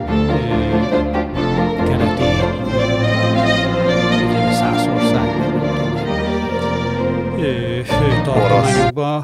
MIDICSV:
0, 0, Header, 1, 6, 480
1, 0, Start_track
1, 0, Key_signature, -2, "major"
1, 0, Tempo, 425834
1, 90, Time_signature, 3, 2, 24, 8
1, 6329, Tempo, 456969
1, 8729, Tempo, 434468
1, 9845, End_track
2, 0, Start_track
2, 0, Title_t, "Violin section"
2, 0, Program_c, 0, 48
2, 90, Note_on_c, 0, 69, 91
2, 326, Note_off_c, 0, 69, 0
2, 332, Note_on_c, 0, 70, 92
2, 569, Note_on_c, 0, 72, 82
2, 571, Note_off_c, 0, 70, 0
2, 920, Note_on_c, 0, 74, 91
2, 922, Note_off_c, 0, 72, 0
2, 1034, Note_on_c, 0, 72, 95
2, 1046, Note_off_c, 0, 74, 0
2, 1124, Note_off_c, 0, 72, 0
2, 1283, Note_on_c, 0, 67, 83
2, 1373, Note_off_c, 0, 67, 0
2, 1530, Note_on_c, 0, 69, 98
2, 1756, Note_on_c, 0, 70, 88
2, 1765, Note_off_c, 0, 69, 0
2, 2235, Note_on_c, 0, 69, 99
2, 2237, Note_off_c, 0, 70, 0
2, 2471, Note_off_c, 0, 69, 0
2, 2473, Note_on_c, 0, 74, 103
2, 2708, Note_off_c, 0, 74, 0
2, 2714, Note_on_c, 0, 72, 92
2, 2932, Note_off_c, 0, 72, 0
2, 2945, Note_on_c, 0, 72, 119
2, 3178, Note_off_c, 0, 72, 0
2, 3178, Note_on_c, 0, 74, 99
2, 3417, Note_off_c, 0, 74, 0
2, 3427, Note_on_c, 0, 75, 101
2, 3783, Note_off_c, 0, 75, 0
2, 3791, Note_on_c, 0, 77, 109
2, 3898, Note_on_c, 0, 75, 108
2, 3905, Note_off_c, 0, 77, 0
2, 4139, Note_off_c, 0, 75, 0
2, 4149, Note_on_c, 0, 72, 98
2, 4384, Note_off_c, 0, 72, 0
2, 4388, Note_on_c, 0, 74, 116
2, 4628, Note_off_c, 0, 74, 0
2, 4635, Note_on_c, 0, 75, 99
2, 4725, Note_off_c, 0, 75, 0
2, 4871, Note_on_c, 0, 77, 102
2, 5224, Note_off_c, 0, 77, 0
2, 5248, Note_on_c, 0, 79, 100
2, 5343, Note_on_c, 0, 77, 95
2, 5360, Note_off_c, 0, 79, 0
2, 5433, Note_off_c, 0, 77, 0
2, 5604, Note_on_c, 0, 74, 86
2, 5839, Note_off_c, 0, 74, 0
2, 5852, Note_on_c, 0, 70, 93
2, 6085, Note_off_c, 0, 70, 0
2, 6093, Note_on_c, 0, 72, 87
2, 6183, Note_off_c, 0, 72, 0
2, 6338, Note_on_c, 0, 74, 83
2, 6671, Note_off_c, 0, 74, 0
2, 6694, Note_on_c, 0, 77, 78
2, 6737, Note_off_c, 0, 77, 0
2, 6791, Note_on_c, 0, 75, 77
2, 7026, Note_off_c, 0, 75, 0
2, 7034, Note_on_c, 0, 74, 81
2, 7262, Note_off_c, 0, 74, 0
2, 7275, Note_on_c, 0, 74, 88
2, 7750, Note_off_c, 0, 74, 0
2, 7756, Note_on_c, 0, 72, 68
2, 8245, Note_off_c, 0, 72, 0
2, 8736, Note_on_c, 0, 74, 93
2, 8824, Note_off_c, 0, 74, 0
2, 8963, Note_on_c, 0, 75, 85
2, 9052, Note_off_c, 0, 75, 0
2, 9204, Note_on_c, 0, 77, 88
2, 9558, Note_off_c, 0, 77, 0
2, 9568, Note_on_c, 0, 79, 106
2, 9682, Note_on_c, 0, 77, 100
2, 9688, Note_off_c, 0, 79, 0
2, 9845, Note_off_c, 0, 77, 0
2, 9845, End_track
3, 0, Start_track
3, 0, Title_t, "Violin section"
3, 0, Program_c, 1, 48
3, 93, Note_on_c, 1, 65, 58
3, 98, Note_on_c, 1, 62, 57
3, 183, Note_off_c, 1, 65, 0
3, 188, Note_off_c, 1, 62, 0
3, 327, Note_on_c, 1, 62, 64
3, 332, Note_on_c, 1, 65, 60
3, 417, Note_off_c, 1, 62, 0
3, 422, Note_off_c, 1, 65, 0
3, 568, Note_on_c, 1, 65, 60
3, 571, Note_on_c, 1, 62, 60
3, 658, Note_off_c, 1, 65, 0
3, 661, Note_off_c, 1, 62, 0
3, 814, Note_on_c, 1, 65, 63
3, 815, Note_on_c, 1, 62, 58
3, 904, Note_off_c, 1, 65, 0
3, 905, Note_off_c, 1, 62, 0
3, 1044, Note_on_c, 1, 65, 71
3, 1045, Note_on_c, 1, 62, 68
3, 1134, Note_off_c, 1, 65, 0
3, 1135, Note_off_c, 1, 62, 0
3, 1287, Note_on_c, 1, 62, 61
3, 1287, Note_on_c, 1, 65, 59
3, 1377, Note_off_c, 1, 65, 0
3, 1378, Note_off_c, 1, 62, 0
3, 1532, Note_on_c, 1, 65, 57
3, 1534, Note_on_c, 1, 62, 63
3, 1622, Note_off_c, 1, 65, 0
3, 1625, Note_off_c, 1, 62, 0
3, 1775, Note_on_c, 1, 65, 61
3, 1777, Note_on_c, 1, 62, 60
3, 1866, Note_off_c, 1, 65, 0
3, 1868, Note_off_c, 1, 62, 0
3, 2009, Note_on_c, 1, 65, 66
3, 2011, Note_on_c, 1, 62, 73
3, 2099, Note_off_c, 1, 65, 0
3, 2102, Note_off_c, 1, 62, 0
3, 2251, Note_on_c, 1, 62, 66
3, 2253, Note_on_c, 1, 65, 72
3, 2341, Note_off_c, 1, 62, 0
3, 2343, Note_off_c, 1, 65, 0
3, 2485, Note_on_c, 1, 65, 66
3, 2487, Note_on_c, 1, 62, 63
3, 2575, Note_off_c, 1, 65, 0
3, 2578, Note_off_c, 1, 62, 0
3, 2725, Note_on_c, 1, 62, 68
3, 2726, Note_on_c, 1, 65, 67
3, 2816, Note_off_c, 1, 62, 0
3, 2817, Note_off_c, 1, 65, 0
3, 2950, Note_on_c, 1, 65, 75
3, 2953, Note_on_c, 1, 60, 67
3, 4343, Note_off_c, 1, 60, 0
3, 4384, Note_on_c, 1, 62, 76
3, 5793, Note_off_c, 1, 65, 0
3, 5847, Note_on_c, 1, 65, 60
3, 6747, Note_off_c, 1, 62, 0
3, 6752, Note_off_c, 1, 65, 0
3, 6796, Note_on_c, 1, 67, 59
3, 6796, Note_on_c, 1, 70, 67
3, 7243, Note_off_c, 1, 67, 0
3, 7275, Note_on_c, 1, 60, 54
3, 8208, Note_off_c, 1, 70, 0
3, 8254, Note_on_c, 1, 72, 54
3, 8468, Note_off_c, 1, 60, 0
3, 8494, Note_off_c, 1, 72, 0
3, 8732, Note_on_c, 1, 62, 83
3, 8956, Note_off_c, 1, 62, 0
3, 8970, Note_on_c, 1, 63, 79
3, 9059, Note_off_c, 1, 63, 0
3, 9212, Note_on_c, 1, 65, 85
3, 9563, Note_off_c, 1, 65, 0
3, 9575, Note_on_c, 1, 67, 88
3, 9689, Note_off_c, 1, 67, 0
3, 9695, Note_on_c, 1, 65, 93
3, 9845, Note_off_c, 1, 65, 0
3, 9845, End_track
4, 0, Start_track
4, 0, Title_t, "Viola section"
4, 0, Program_c, 2, 48
4, 101, Note_on_c, 2, 53, 62
4, 103, Note_on_c, 2, 57, 68
4, 191, Note_off_c, 2, 53, 0
4, 193, Note_off_c, 2, 57, 0
4, 342, Note_on_c, 2, 57, 52
4, 345, Note_on_c, 2, 53, 54
4, 432, Note_off_c, 2, 57, 0
4, 435, Note_off_c, 2, 53, 0
4, 575, Note_on_c, 2, 57, 70
4, 581, Note_on_c, 2, 53, 71
4, 666, Note_off_c, 2, 57, 0
4, 671, Note_off_c, 2, 53, 0
4, 814, Note_on_c, 2, 53, 59
4, 817, Note_on_c, 2, 57, 62
4, 904, Note_off_c, 2, 53, 0
4, 907, Note_off_c, 2, 57, 0
4, 1047, Note_on_c, 2, 53, 64
4, 1048, Note_on_c, 2, 57, 57
4, 1137, Note_off_c, 2, 53, 0
4, 1138, Note_off_c, 2, 57, 0
4, 1290, Note_on_c, 2, 53, 62
4, 1291, Note_on_c, 2, 57, 62
4, 1380, Note_off_c, 2, 53, 0
4, 1381, Note_off_c, 2, 57, 0
4, 1529, Note_on_c, 2, 53, 68
4, 1531, Note_on_c, 2, 57, 73
4, 1620, Note_off_c, 2, 53, 0
4, 1621, Note_off_c, 2, 57, 0
4, 1772, Note_on_c, 2, 53, 56
4, 1774, Note_on_c, 2, 57, 60
4, 1862, Note_off_c, 2, 53, 0
4, 1864, Note_off_c, 2, 57, 0
4, 2018, Note_on_c, 2, 53, 70
4, 2018, Note_on_c, 2, 57, 71
4, 2108, Note_off_c, 2, 53, 0
4, 2108, Note_off_c, 2, 57, 0
4, 2248, Note_on_c, 2, 53, 65
4, 2248, Note_on_c, 2, 57, 72
4, 2338, Note_off_c, 2, 53, 0
4, 2339, Note_off_c, 2, 57, 0
4, 2468, Note_on_c, 2, 53, 63
4, 2473, Note_on_c, 2, 57, 60
4, 2559, Note_off_c, 2, 53, 0
4, 2564, Note_off_c, 2, 57, 0
4, 2712, Note_on_c, 2, 57, 65
4, 2714, Note_on_c, 2, 53, 69
4, 2802, Note_off_c, 2, 57, 0
4, 2804, Note_off_c, 2, 53, 0
4, 2944, Note_on_c, 2, 60, 77
4, 2950, Note_on_c, 2, 53, 84
4, 4339, Note_off_c, 2, 60, 0
4, 4385, Note_on_c, 2, 58, 86
4, 5793, Note_off_c, 2, 53, 0
4, 5840, Note_on_c, 2, 53, 69
4, 6749, Note_off_c, 2, 53, 0
4, 6793, Note_on_c, 2, 55, 59
4, 7231, Note_off_c, 2, 58, 0
4, 7241, Note_off_c, 2, 55, 0
4, 7276, Note_on_c, 2, 58, 63
4, 7278, Note_on_c, 2, 53, 60
4, 8206, Note_off_c, 2, 58, 0
4, 8253, Note_on_c, 2, 57, 47
4, 8469, Note_off_c, 2, 53, 0
4, 8494, Note_off_c, 2, 57, 0
4, 8730, Note_on_c, 2, 62, 75
4, 8732, Note_on_c, 2, 58, 71
4, 8818, Note_off_c, 2, 62, 0
4, 8820, Note_off_c, 2, 58, 0
4, 8981, Note_on_c, 2, 58, 62
4, 8985, Note_on_c, 2, 62, 60
4, 9069, Note_off_c, 2, 58, 0
4, 9073, Note_off_c, 2, 62, 0
4, 9213, Note_on_c, 2, 58, 69
4, 9216, Note_on_c, 2, 62, 75
4, 9302, Note_off_c, 2, 58, 0
4, 9304, Note_off_c, 2, 62, 0
4, 9438, Note_on_c, 2, 58, 64
4, 9438, Note_on_c, 2, 62, 65
4, 9526, Note_off_c, 2, 58, 0
4, 9527, Note_off_c, 2, 62, 0
4, 9676, Note_on_c, 2, 62, 65
4, 9677, Note_on_c, 2, 58, 69
4, 9765, Note_off_c, 2, 58, 0
4, 9765, Note_off_c, 2, 62, 0
4, 9845, End_track
5, 0, Start_track
5, 0, Title_t, "Cello section"
5, 0, Program_c, 3, 48
5, 84, Note_on_c, 3, 38, 83
5, 511, Note_off_c, 3, 38, 0
5, 567, Note_on_c, 3, 38, 77
5, 992, Note_off_c, 3, 38, 0
5, 1047, Note_on_c, 3, 38, 73
5, 1472, Note_off_c, 3, 38, 0
5, 1527, Note_on_c, 3, 41, 86
5, 1950, Note_off_c, 3, 41, 0
5, 2013, Note_on_c, 3, 41, 81
5, 2427, Note_off_c, 3, 41, 0
5, 2489, Note_on_c, 3, 41, 82
5, 2900, Note_off_c, 3, 41, 0
5, 2960, Note_on_c, 3, 45, 81
5, 4347, Note_off_c, 3, 45, 0
5, 4395, Note_on_c, 3, 46, 80
5, 5813, Note_off_c, 3, 46, 0
5, 5848, Note_on_c, 3, 38, 76
5, 6795, Note_off_c, 3, 38, 0
5, 6798, Note_on_c, 3, 39, 65
5, 7278, Note_off_c, 3, 39, 0
5, 7285, Note_on_c, 3, 41, 65
5, 8490, Note_off_c, 3, 41, 0
5, 8728, Note_on_c, 3, 50, 80
5, 8816, Note_off_c, 3, 50, 0
5, 8967, Note_on_c, 3, 51, 79
5, 9056, Note_off_c, 3, 51, 0
5, 9194, Note_on_c, 3, 53, 90
5, 9553, Note_off_c, 3, 53, 0
5, 9554, Note_on_c, 3, 55, 71
5, 9678, Note_off_c, 3, 55, 0
5, 9682, Note_on_c, 3, 53, 96
5, 9845, Note_off_c, 3, 53, 0
5, 9845, End_track
6, 0, Start_track
6, 0, Title_t, "Double bass section"
6, 0, Program_c, 4, 48
6, 82, Note_on_c, 4, 38, 74
6, 510, Note_off_c, 4, 38, 0
6, 573, Note_on_c, 4, 38, 80
6, 995, Note_off_c, 4, 38, 0
6, 1051, Note_on_c, 4, 38, 69
6, 1474, Note_off_c, 4, 38, 0
6, 1537, Note_on_c, 4, 29, 94
6, 1955, Note_off_c, 4, 29, 0
6, 2017, Note_on_c, 4, 29, 83
6, 2429, Note_off_c, 4, 29, 0
6, 2485, Note_on_c, 4, 29, 71
6, 2898, Note_off_c, 4, 29, 0
6, 2959, Note_on_c, 4, 33, 84
6, 4346, Note_off_c, 4, 33, 0
6, 4391, Note_on_c, 4, 34, 86
6, 5811, Note_off_c, 4, 34, 0
6, 5842, Note_on_c, 4, 38, 76
6, 6792, Note_off_c, 4, 38, 0
6, 6802, Note_on_c, 4, 39, 60
6, 7280, Note_off_c, 4, 39, 0
6, 7281, Note_on_c, 4, 29, 66
6, 8488, Note_off_c, 4, 29, 0
6, 8729, Note_on_c, 4, 34, 89
6, 9155, Note_off_c, 4, 34, 0
6, 9205, Note_on_c, 4, 34, 80
6, 9629, Note_off_c, 4, 34, 0
6, 9691, Note_on_c, 4, 34, 83
6, 9845, Note_off_c, 4, 34, 0
6, 9845, End_track
0, 0, End_of_file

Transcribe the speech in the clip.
ö, keleti ö, izébe Szászország, meg nem tudom én, ö, tartományokban.